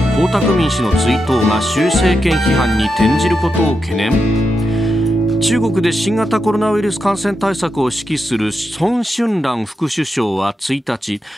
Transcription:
0.00 0.72 B1 medium
0.00 0.14 B2 medium
0.00 0.14 F#3 medium
0.00 0.14 A3 medium
0.00 0.14 D4 medium
0.00 0.14 F#4 medium
0.00 0.41 A4 medium
0.00 0.15 B4 medium
0.00 0.46 E5 medium
0.41 0.53 B2 medium
0.41 0.53 F#3 medium
0.41 0.53 A3 medium
0.41 0.54 D4 medium
0.41 0.54 F#4 medium
0.41 0.92 F#4 medium
0.41 0.53 B4 medium
0.41 0.96 D5 medium
0.91 1.73 E2 medium
0.91 1.14 E3 medium
0.91 1.14 A3 medium
0.91 1.14 D4 medium
0.91 1.14 E4 medium
0.91 1.14 A4 medium
0.91 1.25 A4 medium
0.91 1.26 F#5 medium
1.27 1.73 F#4 medium
1.27 1.80 D5 medium
1.40 1.53 E3 medium
1.40 1.53 A3 medium
1.40 1.53 D4 medium
1.40 1.54 E4 medium
1.40 1.54 A4 medium
1.76 1.93 D4 soft
1.76 1.92 E4 soft
1.76 1.94 G#4 medium
1.76 1.93 A4 medium
1.76 1.95 E5 medium
1.93 2.79 C2 medium
1.93 2.17 C3 medium
1.93 2.17 G3 medium
1.93 2.17 A#3 medium
1.93 2.17 E4 medium
1.93 2.17 G4 medium
1.93 2.10 A#4 medium
1.93 2.11 F#5 medium
2.28 2.78 A#4 medium
2.28 2.85 G5 medium
2.45 2.58 C3 medium
2.45 2.58 G3 medium
2.45 2.59 A#3 medium
2.45 2.58 E4 medium
2.45 2.59 G4 medium
2.81 3.55 D5 medium
2.81 3.57 A5 loud
2.98 3.89 E2 medium
2.98 3.24 E3 medium
2.98 3.24 A3 medium
2.98 3.24 D4 medium
2.98 3.25 E4 medium
2.98 3.25 A4 medium
3.55 3.69 E3 medium
3.55 3.69 A3 medium
3.55 3.69 D4 medium
3.55 3.69 E4 medium
3.55 3.69 A4 medium
3.91 4.11 D4 soft
3.91 4.11 E4 soft
3.91 4.11 A4 medium
4.10 8.87 A1 medium
4.10 8.89 A2 medium
4.10 8.91 C#3 medium
4.10 8.91 E3 medium
4.10 8.92 A3 medium
4.10 8.92 C#4 medium
4.10 8.93 E4 medium
4.10 8.93 G#4 medium

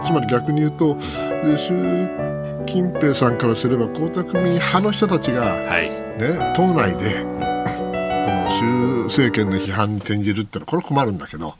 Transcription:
0.01 2.15 D2 medium
0.05 1.16 F#5 medium
0.45 0.78 A3 soft
0.45 0.78 F#4 soft
0.83 1.14 D4 soft
0.83 1.14 F#4 soft
1.15 1.49 D4 soft
1.15 1.49 F#4 soft
1.15 1.34 E5 medium
1.31 1.51 C#5 medium
1.48 1.83 A3 soft
1.48 1.83 F#4 soft
1.48 1.85 D5 medium
1.84 2.19 D4 soft
1.84 2.19 F#4 soft
1.84 2.21 E5 medium
2.17 4.31 D2 medium
2.17 2.95 D5 medium
2.59 2.92 B3 soft
2.59 2.93 G4 soft
2.95 3.29 E4 soft
2.95 3.29 G4 soft
2.95 3.32 C#5 medium
3.29 3.63 E4 soft
3.29 3.63 G4 soft
3.29 3.65 B4 medium
3.67 3.98 B3 soft
3.67 3.99 G4 soft
4.03 4.35 E4 soft
4.03 4.35 G4 soft
4.35 6.40 C#2 medium
4.35 5.25 C#5 medium
4.74 5.06 A3 soft
4.74 5.06 A4 medium
5.08 5.39 E4 soft
5.08 5.39 A4 soft
5.24 5.42 D5 medium
5.42 5.75 E4 soft
5.42 5.75 A4 medium
5.42 6.44 E5 medium
5.77 6.07 A3 soft
5.77 6.07 A4 medium
6.11 6.41 E4 soft
6.11 6.41 A4 medium
6.37 8.39 B1 medium
6.37 7.40 F#5 loud
6.76 7.06 F#3 medium
6.76 7.07 B4 medium
7.10 7.40 D4 soft
7.10 7.40 B4 medium
7.41 7.75 D4 medium
7.41 7.75 B4 medium
7.41 7.94 F#5 loud
7.78 8.09 F#3 soft
7.78 8.09 B4 medium
7.94 8.11 E5 medium
8.10 8.43 D4 medium
8.10 8.44 B4 medium
8.10 8.28 F#5 medium
8.28 8.45 G5 medium
8.46 9.65 G2 medium
8.46 9.65 A#5 loud
8.81 9.11 G3 medium
8.81 9.11 A#4 medium
9.14 9.44 D4 medium
9.14 9.44 A#4 medium
9.46 9.65 D4 medium
9.46 9.65 A#4 medium

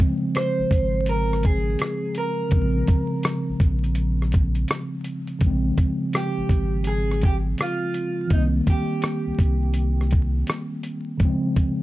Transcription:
0.00 2.47 C#3 medium
0.00 2.48 F3 medium
0.00 2.49 G#3 medium
0.00 2.51 C4 medium
0.35 1.09 C5 loud
0.35 cross-stick loud
0.35 closed hi-hat medium
0.59 0.64 G#1 soft
0.71 1.76 G#1 medium
0.71 kick medium
0.71 closed hi-hat medium
1.06 1.45 A#4 loud
1.06 closed hi-hat medium
1.33 cross-stick soft
1.43 2.17 G#4 medium
1.43 kick medium
1.43 closed hi-hat medium
1.79 cross-stick loud
1.79 closed hi-hat medium
2.15 4.66 A#4 medium
2.15 closed hi-hat medium
2.49 2.83 A#1 loud
2.49 5.36 C#3 medium
2.49 5.37 F3 medium
2.49 kick loud
2.49 closed hi-hat medium
2.54 5.39 G#3 medium
2.54 5.40 C4 medium
2.87 kick loud
2.87 closed hi-hat medium
3.23 cross-stick loud
3.23 closed hi-hat medium
3.49 3.54 A#1 soft
3.60 4.65 A#1 medium
3.60 kick loud
3.60 closed hi-hat medium
3.84 closed hi-hat soft
3.95 closed hi-hat medium
4.22 cross-stick soft
4.32 kick medium
4.32 closed hi-hat medium
4.55 closed hi-hat soft
4.68 cross-stick loud
4.68 closed hi-hat medium
5.04 closed hi-hat medium
5.27 closed hi-hat soft
5.39 5.72 A#1 loud
5.39 8.26 C#3 medium
5.39 8.27 F3 medium
5.39 kick loud
5.39 closed hi-hat medium
5.44 8.28 G#3 medium
5.44 8.29 C4 medium
5.78 kick medium
5.78 closed hi-hat medium
6.13 6.83 G4 medium
6.13 cross-stick loud
6.13 closed hi-hat medium
6.38 6.43 G#1 soft
6.49 7.55 G#1 medium
6.49 kick medium
6.49 closed hi-hat medium
6.84 7.24 G#4 loud
6.84 closed hi-hat medium
7.11 cross-stick soft
7.21 7.34 G4 medium
7.21 kick medium
7.21 closed hi-hat medium
7.58 8.32 F4 medium
7.58 cross-stick loud
7.58 closed hi-hat medium
7.94 closed hi-hat medium
8.27 11.14 D#3 medium
8.27 11.15 G3 medium
8.27 kick loud
8.27 closed hi-hat medium
8.31 8.61 C2 loud
8.31 11.17 A#3 medium
8.31 11.18 C4 medium
8.31 8.42 D#4 medium
8.67 10.09 G4 medium
8.67 kick medium
8.67 closed hi-hat medium
9.02 cross-stick loud
9.02 closed hi-hat medium
9.27 9.32 C2 soft
9.39 10.44 C2 medium
9.39 kick medium
9.39 closed hi-hat medium
9.74 closed hi-hat medium
10.01 cross-stick soft
10.11 kick medium
10.11 closed hi-hat medium
10.47 cross-stick loud
10.47 closed hi-hat medium
10.83 closed hi-hat medium
11.17 11.83 C#3 medium
11.17 11.83 F3 medium
11.17 kick loud
11.17 closed hi-hat medium
11.23 11.83 G#3 medium
11.23 11.83 C4 medium
11.56 kick medium
11.56 closed hi-hat medium

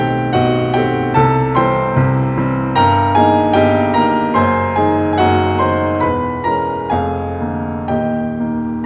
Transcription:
0.00 0.35 B1 medium
0.00 0.35 B2 medium
0.00 0.31 D#3 medium
0.00 0.31 A3 medium
0.00 0.31 C4 medium
0.00 0.31 G4 medium
0.00 1.15 A4 medium
0.00 0.33 F#5 medium
0.00 0.34 G5 medium
0.00 1.14 A5 medium
0.33 0.74 B1 medium
0.33 0.75 B2 medium
0.33 0.72 F#4 medium
0.33 0.72 D#5 medium
0.33 0.75 F#5 medium
0.74 1.12 D#3 medium
0.74 1.12 A3 medium
0.74 1.13 C4 medium
0.74 1.13 G4 medium
0.74 1.15 G5 medium
1.14 1.55 C2 medium
1.14 1.55 C3 medium
1.14 1.53 A4 medium
1.14 1.56 A5 loud
1.55 1.93 E3 medium
1.55 1.94 G3 medium
1.55 1.94 C4 medium
1.55 2.33 C5 medium
1.55 2.33 G5 medium
1.55 2.37 C6 loud
1.96 2.36 C2 medium
1.96 2.36 C3 medium
2.37 2.73 E3 medium
2.37 2.73 G3 medium
2.37 2.73 C4 medium
2.75 3.15 G1 medium
2.75 3.15 G2 medium
2.75 3.13 A#4 medium
2.75 3.13 G5 medium
2.75 3.15 A#5 loud
3.15 3.52 D#3 medium
3.15 3.52 A#3 medium
3.15 3.52 D#4 medium
3.15 3.53 G#4 medium
3.15 3.55 G#5 loud
3.53 3.94 G1 medium
3.53 3.95 G2 medium
3.53 3.93 G4 medium
3.53 3.93 D#5 medium
3.53 3.95 G5 loud
3.94 4.32 D#3 medium
3.94 4.33 A#3 medium
3.94 4.33 D#4 medium
3.94 4.33 A#4 medium
3.94 4.35 A#5 loud
4.34 4.76 F#1 medium
4.34 4.76 F#2 medium
4.34 4.74 C5 medium
4.34 4.74 G#5 medium
4.34 4.77 C6 loud
4.76 5.16 D#3 medium
4.76 5.16 G#3 medium
4.76 5.16 D#4 medium
4.76 5.10 G#4 medium
4.76 5.11 G#5 medium
5.13 5.20 G#5 medium
5.18 5.60 F#1 medium
5.18 5.60 F#2 medium
5.18 5.58 F#4 medium
5.18 5.58 D#5 medium
5.18 5.60 F#5 loud
5.59 5.99 D#3 soft
5.59 5.99 G#3 medium
5.59 5.99 D#4 medium
5.59 5.99 C5 medium
5.59 6.02 C6 loud
6.00 6.44 E1 medium
6.00 6.45 E2 medium
6.00 6.42 B4 medium
6.00 6.45 B5 medium
6.44 6.88 E3 soft
6.44 6.88 G#3 soft
6.44 6.88 C#4 medium
6.44 6.88 A#4 medium
6.44 6.91 A#5 medium
6.90 7.39 F1 medium
6.90 7.39 F2 medium
6.90 7.86 G#4 medium
6.90 7.86 F5 medium
6.90 7.89 G#5 medium
7.40 7.86 D3 soft
7.40 7.86 A#3 soft
7.88 8.37 D#1 soft
7.88 8.37 D#2 medium
7.88 8.85 G4 medium
7.88 8.85 D#5 medium
7.88 8.84 G5 medium
8.39 8.82 D#3 soft
8.39 8.82 A#3 soft

